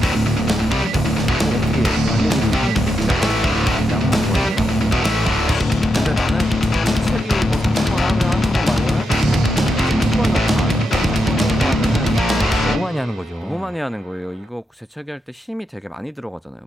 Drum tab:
CC |----------------|x---------------|----------------|x---------------|
RD |----------------|----------------|----------------|--x-x-x-x-x-x-x-|
HH |o---o---o---o---|----o---o---o---|o---o---o---o---|----------------|
SD |----o-----o-o---|----o-----o-o---|----o-------o---|----o-------o---|
BD |o-----o-o--o----|o-----o-o--o--o-|o-----o-o--o--o-|oooo-ooooooo-oo-|

CC |----------------|x---------------|--------------x-|----------------|
RD |x-x-x-x-x-x-x-x-|--x-x-x-x-x-x-x-|x-x-x-x-x-x-x---|----------------|
HH |----------------|----------------|----------------|----------------|
SD |----o-------o---|----o-------o---|----o-------o---|----------------|
BD |oooo-ooooooo-oo-|oooo-ooooooo-oo-|oooo-ooooooo-oo-|----------------|